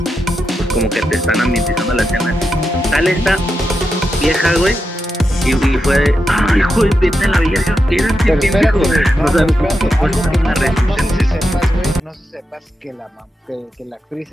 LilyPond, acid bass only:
\new Staff \with { instrumentName = "Acid bass" } { \clef bass \time 4/4 \tempo 4 = 140 c'16 r16 f16 ges'16 ges16 f16 r16 f'16 r16 ees16 c'16 r16 ges16 a16 f16 f'16 | f16 c'16 a16 ges16 f16 f16 r16 ees16 f16 c'16 a16 r16 ees16 c'16 f16 f16 | c'16 r16 f16 ges'16 ges16 f16 r16 f'16 r16 ees16 ges16 r4 r16 | f16 f16 c'16 ges16 r16 f16 ges16 ees16 f'8 f16 a16 ees16 f8 ees16 |
f'16 a16 c'16 a16 r16 ees16 ees16 f16 c'16 r16 c'16 a16 a16 f16 r16 f16 | f16 f16 c'16 ges16 r16 f16 ges16 ees16 f'8 f16 a16 ees16 f8 ees16 | f'16 a16 c'16 a16 r16 ees16 ees16 f16 c'16 r16 ges16 r16 ges'16 ges16 ees16 f16 | }